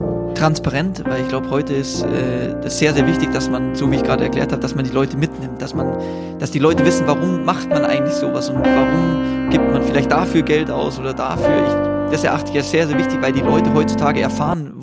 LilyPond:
\new Staff \with { instrumentName = "Grand piano" } { \time 3/4 \key bes \major \tempo 4 = 63 << { <bes,, f' a' d''>2 <bes,, f' a' d''>4 | <c, ees' g' c'' g''>4 <c, ees' g' c'' g''>2 | <f, ees' bes' c'' g''>4 <f, ees' bes' c'' g''>2 | <c, ees' c'' d'' g''>4 <c, ees' c'' d'' g''>2 |
\key g \mixolydian <g,, f' c'' d'' a''>2 <g,, f' c'' d'' a''>4 | } \\ { r4 c'4 d'4 | c'4 bes4. r8 | r4 c'4 d'4 | c'4 bes4. r8 |
d'4. c'8 a4 | } >> }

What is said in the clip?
transparent, weil ich glaube, heute ist äh, das sehr, sehr wichtig, dass man, so wie ich gerade erklärt habe, dass man die Leute mitnimmt, dass man, dass die Leute wissen, warum macht man eigentlich sowas und warum gibt man vielleicht dafür Geld aus oder dafür. Ich, das erachte ich als sehr, sehr wichtig, weil die Leute heutzutage erfahren